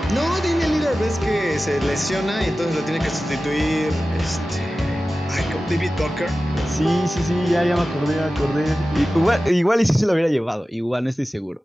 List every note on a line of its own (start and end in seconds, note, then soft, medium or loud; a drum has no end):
0.03 0.16 E1 loud
0.03 0.33 E2 medium
0.03 0.33 B2 medium
0.03 0.35 E3 loud
0.03 4.45 G3 medium
0.03 0.35 G3 medium
0.03 0.35 B3 medium
0.03 0.65 D4 medium
0.03 0.35 E4 medium
0.03 6.83 E5 medium
0.03 2.09 B5 medium
0.03 2.09 D6 medium
0.03 kick loud
0.03 crash medium
0.07 0.36 G4 medium
0.18 0.82 E1 medium
0.32 0.62 E2 medium
0.32 0.63 B2 medium
0.32 0.65 E3 medium
0.32 0.65 G3 medium
0.32 0.65 B3 medium
0.32 0.65 E4 medium
0.32 closed hi-hat medium
0.37 0.66 G4 medium
0.62 0.92 E2 medium
0.62 0.93 B2 medium
0.62 0.94 E3 medium
0.62 0.94 G3 medium
0.62 1.24 E4 medium
0.62 0.94 E4 medium
0.62 kick medium
0.62 snare loud
0.62 closed hi-hat medium
0.66 0.95 B3 medium
0.66 0.95 G4 medium
0.92 1.18 E1 loud
0.92 1.22 E2 medium
0.92 1.22 B2 medium
0.92 1.24 E3 medium
0.92 1.24 G3 medium
0.92 1.23 E4 medium
0.92 closed hi-hat medium
0.96 1.24 B3 medium
0.96 1.25 G4 loud
1.21 1.51 E2 medium
1.21 1.52 B2 medium
1.21 1.53 E3 medium
1.21 1.53 E4 medium
1.21 2.44 G4 medium
1.21 kick medium
1.21 closed hi-hat medium
1.25 1.53 G3 medium
1.25 1.54 B3 medium
1.25 1.54 G4 medium
1.51 2.03 G1 loud
1.51 1.80 E2 medium
1.51 1.81 B2 medium
1.51 1.83 E3 medium
1.51 1.82 G3 medium
1.51 1.83 B3 medium
1.51 1.83 E4 loud
1.51 closed hi-hat medium
1.55 1.83 G4 medium
1.81 2.10 E2 medium
1.81 2.10 B2 medium
1.81 2.13 E3 medium
1.81 2.11 G3 medium
1.81 2.11 B3 medium
1.81 2.12 E4 medium
1.81 2.11 G4 medium
1.81 kick medium
1.81 snare loud
1.81 closed hi-hat medium
2.10 2.24 A1 medium
2.10 2.41 A2 medium
2.10 2.42 E3 medium
2.10 2.42 G3 medium
2.10 2.43 C#4 medium
2.10 2.43 E4 medium
2.10 4.48 A5 medium
2.10 6.85 C#6 medium
2.10 closed hi-hat medium
2.14 2.43 G4 loud
2.40 2.54 A1 loud
2.40 2.70 A2 medium
2.40 2.71 E3 medium
2.40 2.71 G3 loud
2.40 2.72 C#4 medium
2.40 2.73 E4 loud
2.40 3.02 F#4 loud
2.40 kick loud
2.40 closed hi-hat medium
2.44 2.72 G4 loud
2.56 3.20 A1 medium
2.71 3.00 A2 medium
2.71 3.01 E3 medium
2.71 3.01 G3 medium
2.71 3.02 C#4 medium
2.71 3.03 E4 medium
2.71 3.02 G4 medium
2.71 closed hi-hat medium
2.98 3.29 A2 medium
2.98 3.30 E3 medium
2.98 4.44 E4 medium
2.98 kick medium
2.98 snare loud
2.98 closed hi-hat medium
3.02 3.31 G3 medium
3.02 3.31 C#4 medium
3.02 3.31 E4 medium
3.02 3.32 G4 medium
3.30 3.56 A1 loud
3.30 3.59 A2 medium
3.30 3.60 E3 medium
3.30 3.60 G3 medium
3.30 3.61 C#4 loud
3.30 3.61 E4 medium
3.30 3.61 G4 medium
3.30 closed hi-hat medium
3.60 3.88 A2 medium
3.60 3.89 E3 medium
3.60 3.90 G3 medium
3.60 3.90 C#4 medium
3.60 3.91 E4 medium
3.60 3.90 G4 medium
3.60 kick medium
3.60 closed hi-hat medium
3.89 4.41 E2 medium
3.89 4.18 A2 medium
3.89 4.19 E3 medium
3.89 4.19 G3 medium
3.89 4.20 C#4 loud
3.89 4.20 E4 medium
3.89 4.20 G4 medium
3.89 closed hi-hat medium
4.19 4.48 A2 medium
4.19 4.48 E3 medium
4.19 4.48 G3 medium
4.19 4.48 C#4 medium
4.19 4.49 E4 loud
4.19 4.49 G4 medium
4.19 kick loud
4.19 snare loud
4.19 closed hi-hat medium
4.49 4.62 F#1 medium
4.49 4.78 F#2 medium
4.49 4.78 C#3 medium
4.49 4.79 F#3 loud
4.49 4.79 A3 loud
4.49 4.80 C#4 medium
4.49 6.85 F#4 medium
4.49 4.81 F#4 loud
4.49 6.85 A5 medium
4.49 closed hi-hat medium
4.78 4.92 F#1 loud
4.78 5.07 F#2 medium
4.78 5.08 C#3 medium
4.78 5.09 F#3 medium
4.78 5.09 A3 loud
4.78 5.40 C#4 medium
4.78 5.09 C#4 loud
4.78 5.10 F#4 medium
4.78 kick loud
4.78 closed hi-hat medium
4.94 5.58 F#1 medium
5.08 5.37 F#2 medium
5.08 5.38 C#3 medium
5.08 5.39 F#3 medium
5.08 5.38 A3 medium
5.08 5.39 C#4 medium
5.08 5.41 F#4 medium
5.08 closed hi-hat medium
5.38 5.67 F#2 medium
5.38 5.68 C#3 medium
5.38 5.69 F#3 medium
5.38 5.69 A3 medium
5.38 5.69 C#4 medium
5.38 6.00 E4 medium
5.38 5.71 F#4 medium
5.38 kick medium
5.38 snare loud
5.38 closed hi-hat medium
5.68 5.94 F#1 loud
5.68 5.97 F#2 medium
5.68 5.98 C#3 medium
5.68 5.99 F#3 medium
5.68 5.99 A3 medium
5.68 5.99 C#4 medium
5.68 6.00 F#4 medium
5.68 closed hi-hat medium
5.96 6.27 F#2 medium
5.96 6.28 C#3 medium
5.96 6.28 F#3 medium
5.96 6.53 A4 loud
5.96 kick loud
5.96 closed hi-hat medium
6.00 6.28 A3 medium
6.00 6.29 C#4 medium
6.00 6.30 F#4 medium
6.27 6.79 D2 medium
6.27 6.55 F#2 medium
6.27 6.56 C#3 medium
6.27 6.57 F#3 medium
6.27 6.57 A3 loud
6.27 6.58 C#4 medium
6.27 6.59 F#4 loud
6.27 closed hi-hat medium
6.55 6.85 F#2 medium
6.55 6.86 C#3 medium
6.55 6.86 F#3 medium
6.55 6.86 A3 medium
6.55 6.87 A4 loud
6.55 kick loud
6.55 snare loud
6.55 closed hi-hat medium
6.59 6.87 C#4 medium
6.59 6.87 F#4 loud
6.85 7.00 G1 medium
6.85 7.16 G2 medium
6.85 7.16 D3 medium
6.85 7.17 G3 medium
6.85 7.18 B3 loud
6.85 7.48 G4 loud
6.85 9.49 G4 medium
6.85 9.49 D6 medium
6.85 closed hi-hat medium
6.89 7.18 D4 medium
6.89 7.19 G4 loud
6.89 9.49 F#5 medium
6.89 9.49 B5 medium
7.16 7.30 G1 loud
7.16 7.45 G2 medium
7.16 7.45 D3 medium
7.16 7.46 G3 medium
7.16 7.47 B3 medium
7.16 7.48 D4 medium
7.16 7.48 G4 loud
7.16 kick loud
7.16 closed hi-hat medium
7.33 7.97 G1 medium
7.43 7.75 G2 medium
7.43 7.75 D3 medium
7.43 7.77 G3 medium
7.43 7.76 F#4 medium
7.43 closed hi-hat medium
7.48 7.77 B3 medium
7.48 7.78 D4 medium
7.48 7.78 G4 medium
7.73 8.05 G2 medium
7.73 8.05 D3 medium
7.73 8.06 E4 medium
7.73 kick medium
7.73 snare medium
7.73 closed hi-hat medium
7.77 8.07 G3 medium
7.77 8.07 B3 medium
7.77 8.07 D4 medium
7.77 8.08 G4 medium
8.04 8.32 G1 loud
8.04 8.35 G2 medium
8.04 8.35 D3 medium
8.04 8.37 G3 medium
8.04 8.36 B3 loud
8.04 9.20 D4 medium
8.04 closed hi-hat medium
8.08 8.37 D4 medium
8.08 8.38 G4 medium
8.36 8.64 G2 medium
8.36 8.65 D3 medium
8.36 8.67 G3 medium
8.36 8.66 B3 medium
8.36 8.67 D4 medium
8.36 8.68 G4 medium
8.36 kick loud
8.36 closed hi-hat medium
8.65 8.92 D2 medium
8.65 8.95 G2 medium
8.65 8.96 D3 medium
8.65 8.97 G3 medium
8.65 8.96 B3 medium
8.65 8.97 D4 medium
8.65 8.98 G4 medium
8.65 closed hi-hat medium
8.95 9.22 F#2 medium
8.95 9.24 G2 medium
8.95 9.25 D3 medium
8.95 9.26 G3 medium
8.95 9.26 B3 medium
8.95 9.27 D4 medium
8.95 9.28 G4 medium
8.95 kick medium
8.95 snare loud
8.95 closed hi-hat medium
9.25 9.49 E2 medium
9.25 9.49 G2 medium
9.25 9.49 D3 medium
9.25 9.49 G3 medium
9.25 9.49 B3 medium
9.25 9.49 D4 medium
9.25 9.49 G4 medium
9.25 closed hi-hat medium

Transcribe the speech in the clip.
No, Damian Lillard ves que se lesiona y entonces lo tiene que sustituir este ay, David Booker. Sí, sí, sí, ya, ya me acordé, ya me acordé. Igual, igual y sí se lo hubiera llevado, igual, no estoy seguro.